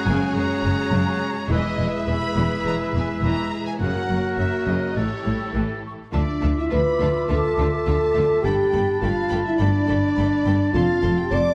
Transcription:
Already playing: G#3 C#4 F#4 G#4 C#5 F#6
0.06 F#1 F#2 C#3 G#5
0.34 F#1 F#2 G#3 G#4 C#5 A#5 F#6
0.63 F#1 F#2 F#3
0.92 F#1 F#2 C#3
1.49 E1 E2 E3 G#4 B4 D#5 E5 E6
1.54 E4
1.78 E1 E2 G#3
1.96 E5
2.07 E1 E2 E3 G#4 B4 B5 E6
2.35 E1 E2 E3
2.64 E1 E2 G#3 A#5
2.93 E1 E2 E3
2.97 G#5
3.22 E1 E2 E3 A#5
3.66 G#5
3.80 F#1 F#2 C#3 A#3 F#4 A#4 C#5 F#5 F#6
4.09 F#1 F#2 A#3
4.38 F#1 F#2 F#3 E5
4.67 F#1 F#2 C#3 D#5
4.96 A1 A2 A3 E4 G4 A4 C#5 E6
5.25 A1 A2 G3
5.53 A1 A2 E3 E6
5.87 C#6
6.12 D2 D3 A3 F4 D5 E5 A5 D6
6.17 D4
6.41 D2 D3 A3 F4 E5 A5
6.58 E4 E5
6.70 D2 D3 A3 F4 B4 E5 A5 B5
6.99 D2 D3 A3 F4 E5 A5
7.29 D2 D3 A3 F4 A4 E5 A5
7.57 D2 D3 A3 F4 E5 A5
7.72 A4 A5
7.85 D2 D3 A3 F4 E5 A5
8.14 D2 D3 A3 F4 E5 A5
8.43 G1 G2 A3 D4 G4 A4 G5 A5 B5
8.73 G1 G2 A3 A4 G5 B5
9.01 G1 G2 A3 F4 A4 F5 G5 B5
9.29 G1 G2 A3 A4 G5 B5
9.45 E4 E5
9.58 G1 G2 A3 D4 A4 D5 G5 B5
9.87 G1 G2 A3 A4 G5 B5
10.17 G1 G2 A3 A4 G5 B5
10.45 G1 G2 A3 A4 G5 B5
10.73 F1 F2 C4 F4 A4 F5 A5 C6
11.02 F1 F2 C4 A4 A5 C6
11.18 G5
11.22 G4
11.31 F1 F2 C4 A4 D5 A5 C6 D6

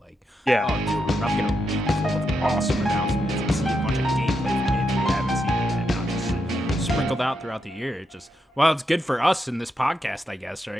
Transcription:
0.47 G#5
0.68 G#1 G#2 D#3 G#3, kick
0.87 G#2 D#3 D#4 A#5, closed hi-hat
1.08 G#1 G#2 D#3 C4, kick, snare
1.26 G#2 D#3 G#3 G#5, closed hi-hat
1.47 G#1 G#2 D#3, kick
1.67 G#2 D#3 G#3 C4, closed hi-hat
1.87 G#1 G#2 D#3 G#5, kick, snare
1.91 D#3
2.05 D#5
2.09 G#2 D#3, closed hi-hat
2.13 G#3
2.28 F1 F3 G#3 C4, kick
2.32 F2
2.44 D#5
2.49 F3 G#3 D#4, closed hi-hat
2.69 F1 F3 G#3, kick, snare
2.85 F3 G#3 G#5, closed hi-hat
2.90 D#3 C4
3.09 C2 C3 F3 G#3, kick
3.29 F3 G#3 C4, closed hi-hat
3.49 D#2 C3 F3 G#3, kick, snare
3.66 D#3 F3 G5, closed hi-hat
3.70 G#3
3.88 C2 C3 E3 G3, kick
4.05 C3 E4 A#5, closed hi-hat
4.09 E3
4.27 C2 C3 E3 C4, kick, snare
4.46 C3 E3 G3 G#5, closed hi-hat
4.65 C2 C3 E3 G#5, kick
4.88 C3 E3 G3 C4, closed hi-hat
4.97 A#5
5.06 C2 C3 E3 C6, kick, snare
5.29 C3 E3 G3 G5, closed hi-hat
5.48 A#1 A#2 F3 A#3 G#5, kick
5.68 A#2 F3 F4, closed hi-hat
5.88 A#1 A#2 F3 C#4, kick, snare
6.07 A#2 F3 G#3 A#3, closed hi-hat
6.21 snare
6.29 F2 A#2 F3, kick
6.48 A#2 F3 A#3 C#4, closed hi-hat
6.69 G#1 A#2 F3, kick, snare
6.87 F1 F2 C3 D#3 G#3 C4 F4 F5, kick, crash
6.91 C3 F3 G#3 C4

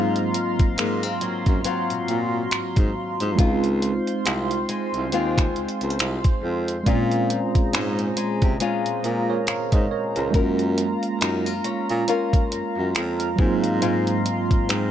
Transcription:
Already playing: G#2 F#3 A#3 C4 F4 F5 A#5 C6
0.16 closed hi-hat
0.34 closed hi-hat
0.59 kick, closed hi-hat
0.78 G#2 A#3, finger snap, closed hi-hat
1.03 C4, closed hi-hat
1.21 F#3, closed hi-hat
1.46 F#2, kick, closed hi-hat
1.64 F#3 C4 F4, closed hi-hat
1.90 A#2, closed hi-hat
2.08 A#2, closed hi-hat
2.51 G#2, finger snap, closed hi-hat
2.76 G#2, kick, closed hi-hat
3.20 G#2, closed hi-hat
3.36 C#2 G#3 C4 F4 C5, kick, closed hi-hat
3.41 D#4 E4
3.49 F4
3.64 closed hi-hat
3.82 closed hi-hat
4.07 closed hi-hat
4.26 C2 C4, finger snap, closed hi-hat
4.51 closed hi-hat
4.69 G#3, closed hi-hat
4.94 C2, closed hi-hat
5.12 D#2 G#3 C4 F4, closed hi-hat
5.38 finger snap, kick, closed hi-hat
5.56 C#2, closed hi-hat
5.69 closed hi-hat
5.81 C#2, closed hi-hat
5.90 closed hi-hat
5.99 C2, finger snap, closed hi-hat
6.24 kick, closed hi-hat
6.43 F2
6.68 closed hi-hat
6.83 A#2 G#3 C4 F4 G#4 A#5, kick, closed hi-hat
6.88 C#4 F4
7.12 closed hi-hat
7.30 closed hi-hat
7.55 kick, closed hi-hat
7.73 G#2 C#4, finger snap, closed hi-hat
7.99 closed hi-hat
8.17 G#3, closed hi-hat
8.42 C3, kick, closed hi-hat
8.60 G#3 C#4 F4, closed hi-hat
8.86 A#2, closed hi-hat
9.04 A#2 A#4, closed hi-hat
9.30 A#4 C#5
9.47 G#2 C#5 F5, finger snap, closed hi-hat
9.72 G#2 C5 D#5, kick, closed hi-hat
9.91 A#4 C#5
10.16 C#2 A#4, closed hi-hat
10.31 F#2 G#3 A#3 F4 A#4 F5, kick, closed hi-hat
10.36 C#4 F4
10.59 closed hi-hat
10.78 closed hi-hat
11.03 closed hi-hat
11.21 F#2 D#4, finger snap, closed hi-hat
11.46 F4, closed hi-hat
11.64 C#4, closed hi-hat
11.89 A#2, closed hi-hat
12.08 C#4 F4 A#4, closed hi-hat
12.33 kick, closed hi-hat
12.52 F#2, closed hi-hat
12.77 F#2
12.95 F2, finger snap, closed hi-hat
13.20 closed hi-hat
13.36 G#2 F#3 A#3 C6, kick
13.41 C4 F4
13.64 closed hi-hat
13.82 G#2 F4, closed hi-hat
14.07 closed hi-hat
14.26 closed hi-hat
14.51 kick, closed hi-hat
14.69 G#2 C4, finger snap, closed hi-hat

